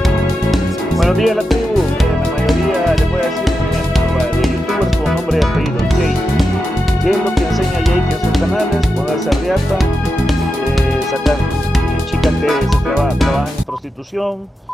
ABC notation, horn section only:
X:1
M:4/4
L:1/16
Q:1/4=123
K:Emix
V:1 name="Horn section"
z16 | z16 | z6 [G,B,EB] z2 [G,B,EB] z2 [G,B,EB]2 z2 | z16 |
z16 | z16 | z6 [G,B,EB] z2 [G,B,EB] z2 [G,B,EB]2 z2 |]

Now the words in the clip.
Bueno, ese, ese- Buenos días, la tribu. Miren, la mayoría, les voy a decir un ejemplo, va, de youtubers con nombre y apellido. Jake. ¿Qué es lo que enseña Jake en sus canales? Ponerse a riata, eh, sacar eh, chicas que se traba- trabajan en prostitución,